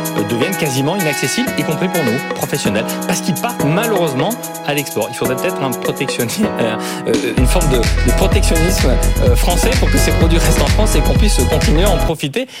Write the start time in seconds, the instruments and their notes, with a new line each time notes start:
Already playing: grand piano E3 D#4 E4 G#4 B4 D#5, violin section G#5
0.06 cabasa
0.18 cross-stick, cabasa
0.29 cabasa
0.41 muted trumpet F#4, cross-stick
0.52 muted trumpet F#4, cabasa
0.66 cabasa
0.76 cabasa
1.00 muted trumpet F#4, cabasa
1.13 cabasa
1.24 cabasa
1.47 grand piano F#3 E4 F#4 A#4 C#5 E5, muted trumpet F#4, cabasa
1.60 muted trumpet F#4, cabasa
1.71 cabasa
1.94 muted trumpet F#4, cabasa
2.07 cross-stick, cabasa
2.18 cabasa
2.30 cross-stick
2.42 cabasa
2.55 cabasa
2.65 grand piano F#3 D#4 F#4 A4 B4 D#5, cabasa
2.89 cabasa
3.02 cabasa
3.13 cabasa
3.36 cabasa
3.49 cabasa
3.59 grand piano E3 D#4 E4 G#4 B4 D#5, cabasa
3.84 cabasa
3.96 cross-stick, cabasa
4.07 cabasa
4.19 cross-stick
4.31 cabasa
4.44 cabasa
4.55 cabasa
4.78 cabasa
4.91 cabasa
5.02 cabasa
5.25 grand piano F#3 E4 F#4 A#4 C#5 E5, cabasa
5.38 cabasa
5.49 cabasa
5.73 cabasa
5.85 cross-stick, cabasa
5.96 cabasa
6.08 cross-stick
6.20 cabasa
6.33 cabasa
6.43 grand piano F#3 D#4 F#4 A4 B4 D#5
7.14 snare
7.37 analog synth bass E2, grand piano E3 E4 G#4 B4 D#5 E5, violin section B4 G#5, kick, cabasa
7.61 analog synth bass E1, open hi-hat, cabasa
7.74 analog synth bass E1, grand piano E3 E4 G#4 B4 D#5 E5, cabasa
7.85 analog synth bass E2, kick, clap, cabasa
7.97 muted trumpet F#4, cross-stick
8.08 analog synth bass E1, grand piano E3 E4 G#4 B4 D#5 E5, muted trumpet F#4, open hi-hat, cabasa
8.21 analog synth bass E1, cabasa
8.32 analog synth bass E2, grand piano E3 E4 G#4 B4 D#5 E5, kick, cross-stick, cabasa
8.55 analog synth bass E1, muted trumpet G#4, open hi-hat, cabasa
8.68 analog synth bass E1, grand piano E3 E4 G#4 B4 D#5 E5, cabasa
8.79 analog synth bass E2, kick, clap, cabasa
8.92 grand piano F#3 E4 G#4 B4 D#5 E5
9.03 analog synth bass F#1, open hi-hat, cabasa
9.15 analog synth bass F#1, cabasa
9.26 analog synth bass F#2, kick, cabasa
9.50 analog synth bass F#1, open hi-hat, cabasa
9.63 analog synth bass F#1, grand piano F#3 E4 F#4 A#4 C#5 E5, cabasa
9.74 analog synth bass F#2, kick, clap, cabasa
9.86 muted trumpet G#4, cross-stick
9.97 analog synth bass F#1, grand piano E4 F#4 A#4 C#5 E5, open hi-hat, cabasa
10.10 analog synth bass F#1, cabasa
10.21 analog synth bass F#2, grand piano F#3 D#4 F#4 A4 B4 D#5, kick, cross-stick, cabasa
10.45 analog synth bass F#1, open hi-hat, cabasa
10.57 analog synth bass F#1, grand piano F#3 D#4 F#4 A4 B4 D#5, clap, cabasa
10.68 analog synth bass F#2, kick, clap, cabasa
10.81 grand piano F#3 D#4 F#4 A4 B4 D#5
10.92 analog synth bass F#1, open hi-hat, cabasa
11.04 analog synth bass F#1, cabasa
11.15 analog synth bass E2, kick, cabasa
11.39 analog synth bass E1, open hi-hat, cabasa
11.52 analog synth bass E1, grand piano E3 E4 G#4 B4 D#5 E5, cabasa
11.63 analog synth bass E2, kick, clap, cabasa
11.75 cross-stick
11.86 analog synth bass E1, grand piano E3 E4 G#4 B4 D#5 E5, open hi-hat, cabasa
11.99 analog synth bass E1, cabasa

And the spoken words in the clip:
deviennent quasiment inaccessibles, y compris pour nous, professionnels, parce qu'ils partent malheureusement à l'export. Il faudrait peut-être un protectionnisme, une forme de, de protectionnisme français pour que ces produits restent en France et qu'on puisse continuer à en profiter